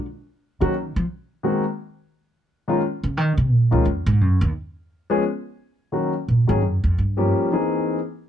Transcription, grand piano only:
X:1
M:4/4
L:1/8
Q:"Swing" 1/4=174
K:Gblyd
V:1 name="Grand piano"
z3 [E,G,B,DG] z4 | [E,A,B,CG] z6 [E,A,B,DF] | z4 z [E,A,B,DF] z2 | z4 z [F,A,_CDA] z2 |
z2 [E,G,B,DG] z2 [E,G,B,DA] z2 | z [F,=G,B,D=G]2 [_F,B,CEA]3 z2 |]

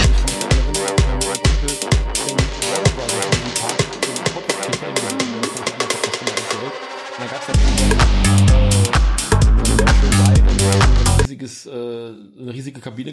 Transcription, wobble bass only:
X:1
M:4/4
L:1/16
Q:"Swing 16ths" 1/4=128
K:Gm
V:1 name="Wobble bass" clef=bass
G,,,2 G,,,4 G,,2 G,,3 z4 G,,, | A,,,3 G,,,3 G,,2 G,,,2 G,,2 G,,,2 F,,,2 | G,,,2 G,,,4 G,,2 G,,3 z4 G,,, | A,,,3 G,,,3 G,,2 z8 |
G,,,2 G,,,4 z8 z2 | A,,,3 G,,,3 z2 G,,,2 G,,2 z4 |]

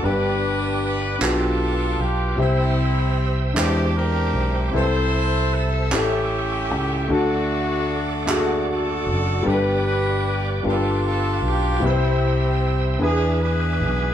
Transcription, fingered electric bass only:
X:1
M:6/8
L:1/8
Q:3/8=51
K:G
V:1 name="Fingered electric bass" clef=bass
G,,,3 B,,,2 B,,, | C,,3 E,,2 B,,, | C,,3 A,,,2 ^C,, | D,,4- D,, F,,, |
G,,,3 G,,,2 B,,, | C,,3 E,,2 B,,, |]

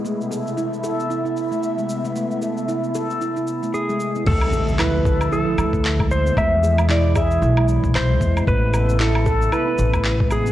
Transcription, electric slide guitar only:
X:1
M:4/4
L:1/8
Q:"Swing 16ths" 1/4=114
K:Am
V:1 name="Electric slide guitar"
z8 | z6 ^G2 | A2 B2 A3 c | e2 d e2 z c2 |
B2 A2 B3 ^G |]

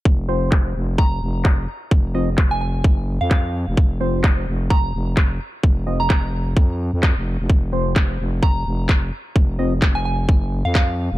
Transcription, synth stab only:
X:1
M:4/4
L:1/8
Q:"Swing 16ths" 1/4=129
K:Fphr
V:1 name="Synth stab"
z [F,Cc] z6 | z [F,Ce] z6 | z [F,Cc] z6 | z [F,Ce] z6 |
z [F,Cc] z6 | z [F,Ce] z6 |]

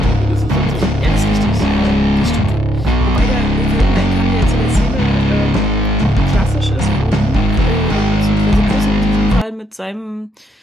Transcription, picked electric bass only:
X:1
M:4/4
L:1/16
Q:"Swing" 1/4=76
K:C#m
V:1 name="Picked electric bass" clef=bass
C,,,2 C,,, C,,, C,,, G,,,2 C,,, C,,,3 D,,, C,,,2 B,,,2 | C,,,3 F,,,3 D,,,2 C,,, C,,,3 G,,,2 C,,, F,,, | C,,,2 C,,, C,,, C,,, G,,, E,,,2 G,,,3 C,,, G,,,3 B,,, |]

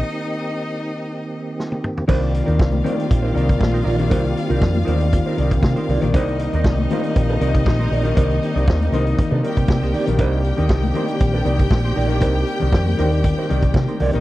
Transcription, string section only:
X:1
M:4/4
L:1/8
Q:1/4=118
K:Cm
V:1 name="String section"
[Ee]6- [Ee] z | [Ff]8- | [Ff]8 | [Ee]8- |
[Ee]4- [Ee] [Gg]3 | [Gg]8- | [Gg]8 |]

